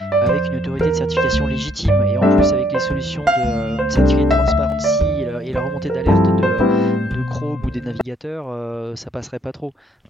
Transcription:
0, 0, Header, 1, 4, 480
1, 0, Start_track
1, 0, Key_signature, -1, "major"
1, 0, Tempo, 525394
1, 259, Time_signature, 4, 2, 24, 8
1, 7319, End_track
2, 0, Start_track
2, 0, Title_t, "Grand piano"
2, 0, Program_c, 0, 0
2, 0, Note_on_c, 0, 76, 96
2, 109, Note_on_c, 0, 74, 104
2, 112, Note_off_c, 0, 76, 0
2, 253, Note_off_c, 0, 74, 0
2, 265, Note_on_c, 0, 72, 87
2, 738, Note_on_c, 0, 70, 85
2, 757, Note_off_c, 0, 72, 0
2, 1067, Note_on_c, 0, 72, 105
2, 1069, Note_off_c, 0, 70, 0
2, 1510, Note_off_c, 0, 72, 0
2, 1719, Note_on_c, 0, 74, 86
2, 2022, Note_on_c, 0, 55, 75
2, 2023, Note_on_c, 0, 57, 66
2, 2028, Note_on_c, 0, 60, 64
2, 2031, Note_on_c, 0, 62, 83
2, 2032, Note_on_c, 0, 76, 97
2, 2039, Note_off_c, 0, 74, 0
2, 2165, Note_off_c, 0, 55, 0
2, 2166, Note_off_c, 0, 57, 0
2, 2169, Note_off_c, 0, 60, 0
2, 2170, Note_off_c, 0, 62, 0
2, 2188, Note_on_c, 0, 74, 89
2, 2191, Note_off_c, 0, 76, 0
2, 2482, Note_off_c, 0, 74, 0
2, 2507, Note_on_c, 0, 72, 91
2, 2987, Note_on_c, 0, 77, 127
2, 2998, Note_off_c, 0, 72, 0
2, 3430, Note_off_c, 0, 77, 0
2, 3459, Note_on_c, 0, 72, 88
2, 3624, Note_on_c, 0, 55, 58
2, 3628, Note_on_c, 0, 57, 55
2, 3629, Note_on_c, 0, 62, 74
2, 3631, Note_on_c, 0, 60, 61
2, 3910, Note_off_c, 0, 55, 0
2, 3912, Note_off_c, 0, 57, 0
2, 3913, Note_off_c, 0, 62, 0
2, 3914, Note_off_c, 0, 60, 0
2, 3934, Note_on_c, 0, 76, 115
2, 3954, Note_off_c, 0, 72, 0
2, 4077, Note_off_c, 0, 76, 0
2, 4091, Note_on_c, 0, 76, 91
2, 4423, Note_on_c, 0, 74, 85
2, 4426, Note_off_c, 0, 76, 0
2, 4868, Note_off_c, 0, 74, 0
2, 5076, Note_on_c, 0, 72, 79
2, 5367, Note_off_c, 0, 72, 0
2, 5387, Note_on_c, 0, 70, 65
2, 5543, Note_on_c, 0, 53, 62
2, 5546, Note_on_c, 0, 55, 57
2, 5547, Note_on_c, 0, 60, 56
2, 5549, Note_off_c, 0, 70, 0
2, 5550, Note_on_c, 0, 64, 69
2, 5556, Note_on_c, 0, 69, 84
2, 5830, Note_off_c, 0, 53, 0
2, 5832, Note_off_c, 0, 55, 0
2, 5832, Note_off_c, 0, 60, 0
2, 5833, Note_off_c, 0, 64, 0
2, 5872, Note_on_c, 0, 72, 97
2, 5878, Note_off_c, 0, 69, 0
2, 6025, Note_on_c, 0, 55, 68
2, 6028, Note_on_c, 0, 60, 60
2, 6029, Note_on_c, 0, 59, 64
2, 6031, Note_on_c, 0, 64, 74
2, 6311, Note_off_c, 0, 55, 0
2, 6313, Note_off_c, 0, 59, 0
2, 6313, Note_off_c, 0, 60, 0
2, 6314, Note_off_c, 0, 64, 0
2, 7319, Note_off_c, 0, 72, 0
2, 7319, End_track
3, 0, Start_track
3, 0, Title_t, "Upright bass"
3, 0, Program_c, 1, 32
3, 0, Note_on_c, 1, 43, 86
3, 235, Note_off_c, 1, 43, 0
3, 240, Note_on_c, 1, 41, 94
3, 715, Note_off_c, 1, 41, 0
3, 725, Note_on_c, 1, 40, 97
3, 1198, Note_off_c, 1, 40, 0
3, 1210, Note_on_c, 1, 38, 83
3, 1512, Note_off_c, 1, 38, 0
3, 1688, Note_on_c, 1, 43, 93
3, 2160, Note_off_c, 1, 43, 0
3, 2173, Note_on_c, 1, 41, 86
3, 2642, Note_off_c, 1, 41, 0
3, 2649, Note_on_c, 1, 40, 83
3, 2952, Note_off_c, 1, 40, 0
3, 3133, Note_on_c, 1, 38, 81
3, 3602, Note_off_c, 1, 38, 0
3, 3612, Note_on_c, 1, 36, 99
3, 4082, Note_off_c, 1, 36, 0
3, 4090, Note_on_c, 1, 38, 76
3, 4561, Note_off_c, 1, 38, 0
3, 4574, Note_on_c, 1, 40, 87
3, 5043, Note_off_c, 1, 40, 0
3, 5053, Note_on_c, 1, 41, 75
3, 5522, Note_off_c, 1, 41, 0
3, 5535, Note_on_c, 1, 43, 82
3, 6004, Note_off_c, 1, 43, 0
3, 6012, Note_on_c, 1, 45, 84
3, 6482, Note_off_c, 1, 45, 0
3, 6493, Note_on_c, 1, 47, 87
3, 6962, Note_off_c, 1, 47, 0
3, 6975, Note_on_c, 1, 50, 74
3, 7319, Note_off_c, 1, 50, 0
3, 7319, End_track
4, 0, Start_track
4, 0, Title_t, "Muted upright bass strokes"
4, 1528, Note_on_c, 9, 29, 44
4, 1619, Note_off_c, 9, 29, 0
4, 2975, Note_on_c, 9, 29, 44
4, 3067, Note_off_c, 9, 29, 0
4, 7319, End_track
0, 0, End_of_file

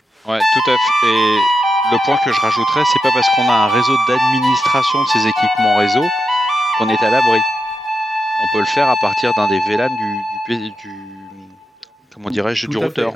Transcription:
0, 0, Header, 1, 2, 480
1, 0, Start_track
1, 0, Tempo, 467290
1, 408, Time_signature, 2, 2, 24, 8
1, 4727, Tempo, 462963
1, 12828, End_track
2, 0, Start_track
2, 0, Title_t, "Tin whistle"
2, 0, Program_c, 0, 75
2, 413, Note_on_c, 0, 81, 100
2, 611, Note_on_c, 0, 84, 59
2, 627, Note_off_c, 0, 81, 0
2, 680, Note_on_c, 0, 83, 86
2, 695, Note_off_c, 0, 84, 0
2, 903, Note_on_c, 0, 86, 93
2, 918, Note_off_c, 0, 83, 0
2, 1168, Note_off_c, 0, 86, 0
2, 1177, Note_on_c, 0, 84, 87
2, 1402, Note_on_c, 0, 83, 105
2, 1417, Note_off_c, 0, 84, 0
2, 1677, Note_on_c, 0, 79, 84
2, 1692, Note_off_c, 0, 83, 0
2, 1868, Note_off_c, 0, 79, 0
2, 1876, Note_on_c, 0, 79, 76
2, 1996, Note_on_c, 0, 81, 51
2, 2011, Note_off_c, 0, 79, 0
2, 2036, Note_on_c, 0, 79, 76
2, 2052, Note_off_c, 0, 81, 0
2, 2170, Note_on_c, 0, 78, 57
2, 2185, Note_off_c, 0, 79, 0
2, 2194, Note_on_c, 0, 79, 67
2, 2209, Note_off_c, 0, 78, 0
2, 2343, Note_off_c, 0, 79, 0
2, 2359, Note_on_c, 0, 86, 92
2, 2634, Note_on_c, 0, 84, 80
2, 2649, Note_off_c, 0, 86, 0
2, 2843, Note_on_c, 0, 83, 88
2, 2859, Note_off_c, 0, 84, 0
2, 3099, Note_off_c, 0, 83, 0
2, 3111, Note_on_c, 0, 81, 79
2, 3311, Note_on_c, 0, 79, 98
2, 3326, Note_off_c, 0, 81, 0
2, 3585, Note_on_c, 0, 83, 81
2, 3601, Note_off_c, 0, 79, 0
2, 3774, Note_off_c, 0, 83, 0
2, 3780, Note_on_c, 0, 86, 89
2, 4263, Note_on_c, 0, 81, 91
2, 4279, Note_off_c, 0, 86, 0
2, 4526, Note_off_c, 0, 81, 0
2, 4543, Note_on_c, 0, 83, 74
2, 4724, Note_off_c, 0, 83, 0
2, 4743, Note_on_c, 0, 86, 86
2, 5033, Note_on_c, 0, 84, 72
2, 5048, Note_off_c, 0, 86, 0
2, 5224, Note_off_c, 0, 84, 0
2, 5235, Note_on_c, 0, 81, 75
2, 5475, Note_off_c, 0, 81, 0
2, 5514, Note_on_c, 0, 78, 65
2, 5692, Note_off_c, 0, 78, 0
2, 5722, Note_on_c, 0, 78, 82
2, 6153, Note_off_c, 0, 78, 0
2, 6194, Note_on_c, 0, 81, 78
2, 6470, Note_on_c, 0, 83, 75
2, 6485, Note_off_c, 0, 81, 0
2, 6684, Note_on_c, 0, 86, 72
2, 6700, Note_off_c, 0, 83, 0
2, 6941, Note_on_c, 0, 81, 63
2, 6956, Note_off_c, 0, 86, 0
2, 7034, Note_off_c, 0, 81, 0
2, 7081, Note_on_c, 0, 79, 55
2, 7143, Note_on_c, 0, 81, 72
2, 7158, Note_off_c, 0, 79, 0
2, 7806, Note_off_c, 0, 81, 0
2, 8085, Note_on_c, 0, 81, 77
2, 10791, Note_off_c, 0, 81, 0
2, 12828, End_track
0, 0, End_of_file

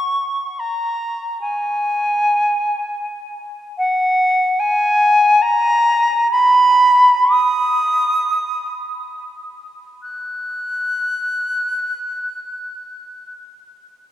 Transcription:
0, 0, Header, 1, 2, 480
1, 0, Start_track
1, 0, Key_signature, 6, "major"
1, 0, Tempo, 500000
1, 13546, End_track
2, 0, Start_track
2, 0, Title_t, "Flute"
2, 0, Program_c, 0, 73
2, 0, Note_on_c, 0, 85, 104
2, 571, Note_on_c, 0, 82, 92
2, 586, Note_off_c, 0, 85, 0
2, 1350, Note_off_c, 0, 82, 0
2, 1356, Note_on_c, 0, 80, 98
2, 3203, Note_off_c, 0, 80, 0
2, 3631, Note_on_c, 0, 78, 120
2, 4412, Note_on_c, 0, 80, 114
2, 4427, Note_off_c, 0, 78, 0
2, 5203, Note_on_c, 0, 82, 125
2, 5217, Note_off_c, 0, 80, 0
2, 6056, Note_off_c, 0, 82, 0
2, 6062, Note_on_c, 0, 83, 127
2, 7021, Note_on_c, 0, 87, 117
2, 7035, Note_off_c, 0, 83, 0
2, 8911, Note_off_c, 0, 87, 0
2, 9625, Note_on_c, 0, 90, 93
2, 12799, Note_off_c, 0, 90, 0
2, 13546, End_track
0, 0, End_of_file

